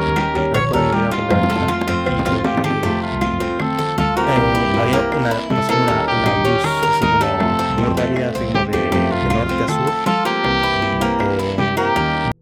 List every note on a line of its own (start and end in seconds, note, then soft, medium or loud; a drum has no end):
0.00 0.15 D#3 medium
0.00 0.15 G3 medium
0.00 0.15 C#4 medium
0.00 0.16 C#4 medium
0.00 0.16 G4 medium
0.00 0.55 A#4 loud
0.06 0.34 D#2 medium
0.16 0.34 D#3 soft
0.16 0.35 G3 soft
0.16 0.35 C#4 medium
0.16 0.53 G4 medium
0.16 0.34 G4 medium
0.16 cowbell medium
0.16 high conga loud
0.16 short guiro medium
0.16 claves medium
0.35 0.53 D#2 medium
0.35 0.54 G3 medium
0.35 0.54 C#4 medium
0.35 0.54 G4 medium
0.35 cowbell medium
0.35 short guiro medium
0.54 0.72 A#1 loud
0.54 0.73 C#5 medium
0.54 0.64 C#5 medium
0.54 muted nylon-string guitar stroke medium
0.54 cowbell loud
0.54 high conga soft
0.54 low conga medium
0.54 long guiro medium
0.54 claves medium
0.73 1.28 D#2 medium
0.73 0.92 G3 medium
0.73 0.92 C#4 medium
0.73 0.92 G4 medium
0.73 0.95 A4 medium
0.73 1.10 A#4 medium
0.73 high conga soft
0.92 1.30 D#3 medium
0.92 1.30 G3 medium
0.92 1.30 C#4 medium
0.92 1.12 G4 medium
0.92 1.31 G4 medium
0.92 cowbell medium
0.92 high conga medium
0.92 short guiro medium
1.11 1.48 F4 medium
1.11 2.41 F4 loud
1.11 cowbell medium
1.11 high conga medium
1.11 short guiro medium
1.30 1.57 F2 loud
1.30 1.68 C3 medium
1.30 1.67 F3 medium
1.30 1.68 A3 medium
1.30 1.69 C4 medium
1.30 1.69 F4 medium
1.30 cowbell loud
1.30 high bongo medium
1.30 high conga loud
1.30 long guiro medium
1.30 claves medium
1.43 high bongo loud
1.50 1.68 A4 medium
1.50 cowbell medium
1.50 high conga medium
1.56 1.86 F2 medium
1.56 high bongo medium
1.68 1.87 F3 soft
1.68 1.87 A3 medium
1.68 1.87 C4 soft
1.68 1.87 F4 medium
1.68 1.86 F4 soft
1.68 cowbell medium
1.68 short guiro medium
1.81 high bongo medium
1.87 2.05 F2 medium
1.87 2.05 F3 medium
1.87 2.06 A3 medium
1.87 2.25 C4 medium
1.87 2.06 C4 medium
1.87 2.06 F4 medium
1.87 cowbell medium
1.87 short guiro medium
2.06 2.25 C2 medium
2.06 muted nylon-string guitar stroke medium
2.06 cowbell loud
2.06 low conga medium
2.06 long guiro medium
2.06 claves medium
2.19 low bongo loud
2.25 2.80 F2 medium
2.25 2.43 F3 medium
2.25 2.44 A3 medium
2.25 2.44 C4 medium
2.25 2.44 F4 medium
2.25 2.63 F4 medium
2.25 cowbell medium
2.25 low conga medium
2.32 low bongo medium
2.44 2.82 F3 soft
2.44 2.82 A3 medium
2.44 2.83 C4 medium
2.44 2.83 F4 medium
2.44 2.63 G4 medium
2.44 cowbell medium
2.44 low bongo loud
2.44 short guiro medium
2.57 low bongo loud
2.64 3.00 G4 loud
2.64 2.82 A4 medium
2.64 low conga loud
2.64 short guiro medium
2.64 claves medium
2.70 low bongo medium
2.82 3.10 F2 medium
2.82 3.20 C3 medium
2.82 3.20 F3 medium
2.82 3.20 A3 medium
2.82 3.21 A3 medium
2.82 3.21 C4 medium
2.82 3.21 F4 medium
2.82 high bongo medium
2.82 long guiro medium
3.02 3.63 F4 medium
3.02 high bongo soft
3.02 high conga soft
3.11 3.29 C2 medium
3.21 3.39 F3 medium
3.21 3.40 A3 soft
3.21 3.39 C4 soft
3.21 3.40 F4 medium
3.21 3.39 F4 soft
3.21 high bongo medium
3.21 high conga loud
3.21 short guiro medium
3.21 claves medium
3.30 3.94 F2 medium
3.40 3.58 F3 medium
3.40 3.59 A3 medium
3.40 3.77 C4 medium
3.40 3.59 C4 medium
3.40 3.58 F4 medium
3.40 short guiro medium
3.59 3.96 F3 medium
3.59 3.97 A3 soft
3.59 3.97 C4 medium
3.59 3.97 F4 medium
3.59 3.98 A4 loud
3.59 high bongo medium
3.59 high conga soft
3.59 low conga medium
3.59 long guiro medium
3.59 claves medium
3.79 3.97 A4 medium
3.79 high bongo soft
3.79 high conga soft
3.79 low conga medium
3.97 4.33 D2 medium
3.97 4.16 F4 medium
3.97 4.16 A4 loud
3.97 muted nylon-string guitar stroke medium
3.97 high bongo soft
3.97 low bongo medium
3.97 high conga medium
3.97 short guiro medium
4.16 4.35 F3 medium
4.16 4.35 A3 medium
4.16 4.54 A#3 medium
4.16 4.35 C4 medium
4.16 4.35 F4 medium
4.16 5.27 G4 loud
4.16 high bongo soft
4.16 short guiro medium
4.35 4.62 C2 medium
4.35 4.73 C3 medium
4.35 4.72 E3 medium
4.35 4.73 A#3 medium
4.35 4.74 C4 medium
4.35 4.74 E4 medium
4.35 high bongo medium
4.35 high conga soft
4.35 long guiro medium
4.35 claves medium
4.55 4.92 E4 medium
4.55 high bongo soft
4.55 high conga soft
4.64 4.83 G2 medium
4.73 4.92 E3 soft
4.73 4.92 A#3 soft
4.73 4.92 C4 soft
4.73 4.91 E4 medium
4.73 high bongo medium
4.73 high conga medium
4.73 short guiro medium
4.83 5.47 C2 medium
4.92 5.10 E3 soft
4.92 5.30 A#3 medium
4.92 5.11 A#3 medium
4.92 5.11 C4 medium
4.92 5.11 E4 medium
4.92 high conga soft
4.92 short guiro medium
5.11 5.49 E3 soft
5.11 5.49 A#3 medium
5.11 5.50 C4 medium
5.11 5.49 E4 medium
5.11 high bongo medium
5.11 high conga soft
5.11 long guiro medium
5.11 claves medium
5.31 5.68 E4 medium
5.31 high bongo soft
5.31 high conga soft
5.50 5.86 C3 medium
5.50 5.68 A4 loud
5.50 muted nylon-string guitar stroke medium
5.50 high bongo soft
5.50 low bongo medium
5.50 high conga medium
5.50 short guiro medium
5.68 5.87 E3 medium
5.68 5.87 A#3 medium
5.68 5.87 C4 medium
5.68 5.87 E4 medium
5.68 6.05 A4 loud
5.68 high bongo soft
5.68 short guiro medium
5.68 claves medium
5.87 6.15 D#2 medium
5.87 6.24 D#3 medium
5.87 6.25 G3 medium
5.87 6.25 A#3 medium
5.87 6.26 C#4 medium
5.87 6.26 G4 medium
5.87 high bongo medium
5.87 high conga soft
5.87 long guiro medium
6.07 6.66 G4 loud
6.07 high bongo soft
6.07 high conga soft
6.16 6.34 A#1 medium
6.25 6.44 D#3 soft
6.25 6.44 G3 medium
6.25 6.44 C#4 medium
6.25 6.44 D#4 medium
6.25 6.43 G4 medium
6.25 high bongo medium
6.25 high conga loud
6.25 short guiro medium
6.25 claves medium
6.35 6.98 D#2 medium
6.44 6.63 G3 medium
6.44 6.82 C#4 medium
6.44 6.63 C#4 medium
6.44 6.63 G4 medium
6.44 short guiro medium
6.64 7.00 D#3 soft
6.64 7.01 G3 soft
6.64 7.01 C#4 medium
6.64 7.01 G4 medium
6.64 7.02 A#4 loud
6.64 high bongo medium
6.64 high conga soft
6.64 low conga medium
6.64 long guiro medium
6.64 claves medium
6.83 7.01 A#4 medium
6.83 high bongo soft
6.83 high conga soft
6.83 low conga medium
7.01 7.38 D#2 medium
7.01 7.20 D#4 medium
7.01 7.24 A#4 loud
7.01 muted nylon-string guitar stroke medium
7.01 high bongo soft
7.01 low bongo medium
7.01 high conga medium
7.01 short guiro medium
7.20 7.40 G3 soft
7.20 7.58 A3 medium
7.20 7.40 C#4 medium
7.20 7.39 G4 medium
7.20 8.09 A4 loud
7.20 high bongo soft
7.20 short guiro medium
7.39 7.67 F2 medium
7.39 7.77 C3 medium
7.39 7.76 F3 medium
7.39 7.77 A3 medium
7.39 7.78 C4 medium
7.39 7.78 F4 medium
7.39 high bongo medium
7.39 high conga soft
7.39 long guiro medium
7.39 claves medium
7.59 7.96 C4 medium
7.59 high bongo soft
7.59 high conga soft
7.68 7.86 C2 medium
7.78 7.96 F3 soft
7.78 7.96 A3 soft
7.78 7.96 C4 soft
7.78 7.96 F4 medium
7.78 high bongo medium
7.78 high conga loud
7.78 short guiro medium
7.87 8.32 F2 medium
7.97 8.14 F3 medium
7.97 8.34 A3 medium
7.97 8.15 A3 medium
7.97 8.15 C4 medium
7.97 8.15 F4 medium
7.97 high conga soft
7.97 short guiro medium
8.16 8.53 F3 soft
8.16 8.54 A3 soft
8.16 8.54 C4 medium
8.16 8.54 F4 medium
8.16 high bongo medium
8.16 high conga soft
8.16 long guiro medium
8.16 claves medium
8.35 8.52 C2 medium
8.35 8.72 C4 medium
8.35 high bongo soft
8.35 high conga soft
8.54 8.71 D2 medium
8.54 8.63 G4 loud
8.54 muted nylon-string guitar stroke medium
8.54 high bongo soft
8.54 low bongo medium
8.54 high conga medium
8.54 short guiro medium
8.73 8.90 E2 medium
8.73 8.91 F3 medium
8.73 8.91 A3 medium
8.73 8.92 A3 medium
8.73 8.92 C4 medium
8.73 8.91 F4 medium
8.73 9.13 G4 medium
8.73 high bongo soft
8.73 short guiro medium
8.73 claves medium
8.92 9.19 F2 medium
8.92 9.29 C3 medium
8.92 9.29 F3 medium
8.92 9.29 A3 medium
8.92 9.30 C4 medium
8.92 9.30 F4 medium
8.92 high bongo medium
8.92 high conga soft
8.92 long guiro medium
9.11 9.68 F4 loud
9.11 high bongo soft
9.11 high conga soft
9.21 9.39 C2 loud
9.30 9.48 F3 soft
9.30 9.48 A3 soft
9.30 9.48 C4 medium
9.30 9.48 F4 medium
9.30 high bongo medium
9.30 high conga medium
9.30 short guiro medium
9.30 claves medium
9.39 10.02 F2 medium
9.49 9.67 F3 medium
9.49 9.68 A3 medium
9.49 9.86 C4 medium
9.49 9.68 C4 medium
9.49 9.67 F4 medium
9.49 short guiro medium
9.68 10.05 F3 soft
9.68 10.05 A3 soft
9.68 10.05 C4 soft
9.68 10.05 F4 medium
9.68 10.04 A4 loud
9.68 high bongo medium
9.68 high conga soft
9.68 low conga medium
9.68 long guiro medium
9.68 claves medium
9.87 10.06 A4 medium
9.87 high bongo soft
9.87 high conga soft
10.06 10.42 F3 medium
10.06 10.24 F4 medium
10.06 10.24 A4 loud
10.06 muted nylon-string guitar stroke medium
10.06 high bongo soft
10.06 low bongo medium
10.06 high conga medium
10.06 short guiro medium
10.25 10.44 F3 medium
10.25 10.44 A3 medium
10.25 10.62 A#3 medium
10.25 10.44 C4 medium
10.25 10.43 F4 medium
10.25 11.35 G4 loud
10.25 high bongo soft
10.25 short guiro medium
10.44 10.71 C2 medium
10.44 10.81 C3 medium
10.44 10.81 E3 medium
10.44 10.81 A#3 medium
10.44 10.82 C4 medium
10.44 10.82 E4 medium
10.44 high bongo medium
10.44 high conga soft
10.44 long guiro medium
10.44 claves medium
10.63 11.00 E4 medium
10.63 high bongo soft
10.63 high conga soft
10.72 10.91 G2 medium
10.82 11.00 E3 soft
10.82 11.00 A#3 soft
10.82 11.00 C4 medium
10.82 10.99 E4 medium
10.82 high bongo medium
10.82 high conga medium
10.82 short guiro medium
10.91 11.55 C2 medium
11.00 11.19 E3 medium
11.00 11.38 A#3 medium
11.00 11.19 A#3 medium
11.00 11.19 C4 medium
11.00 11.19 E4 medium
11.00 high conga soft
11.00 short guiro medium
11.20 11.57 E3 soft
11.20 11.57 A#3 soft
11.20 11.57 C4 medium
11.20 11.58 E4 medium
11.20 high bongo medium
11.20 high conga soft
11.20 long guiro medium
11.20 claves medium
11.39 11.76 E4 medium
11.39 high bongo soft
11.39 high conga soft
11.58 11.94 C3 medium
11.58 11.76 G4 loud
11.58 muted nylon-string guitar stroke medium
11.58 high bongo soft
11.58 low bongo medium
11.58 high conga medium
11.58 short guiro medium
11.77 11.95 E3 medium
11.77 11.95 A#3 medium
11.77 11.96 A#3 medium
11.77 11.95 C4 medium
11.77 11.95 E4 medium
11.77 12.30 G4 loud
11.77 high bongo soft
11.77 short guiro medium
11.77 claves medium
11.96 12.23 D#2 loud
11.96 12.32 D#3 medium
11.96 12.32 G3 medium
11.96 12.32 A#3 medium
11.96 12.32 C#4 medium
11.96 12.32 G4 medium
11.96 high bongo medium
11.96 high conga soft
11.96 long guiro medium
12.15 high bongo soft
12.15 high conga soft
12.24 12.32 A#1 medium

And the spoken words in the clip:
Después había mirado por la ventana y como que eh, había una, pasó como una, una luz así como muy rápida, así como de, de norte a sur. Eh,